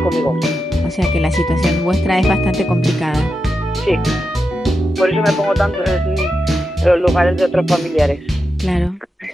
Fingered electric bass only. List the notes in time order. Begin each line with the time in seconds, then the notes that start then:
0.27 E3
0.72 E2
0.87 muted fingered electric bass stroke
1.02 D2
1.48 D2
1.92 E2
2.08 muted fingered electric bass stroke
2.23 B1
2.68 B2
3.13 B1
3.44 A1
3.90 A1
4.35 B1
4.65 E2
5.11 E3
5.56 E2
5.72 muted fingered electric bass stroke
5.86 D2
6.32 D2
6.77 E2
6.93 muted fingered electric bass stroke
7.07 E2
7.54 E3
7.98 E2
8.14 muted fingered electric bass stroke
8.29 D2
8.74 D2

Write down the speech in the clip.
conmigo. o sea que la situación vuestra es bastante complicada. Sí. Por eso me pongo tanto en, en los lugares de otros familiares. Claro.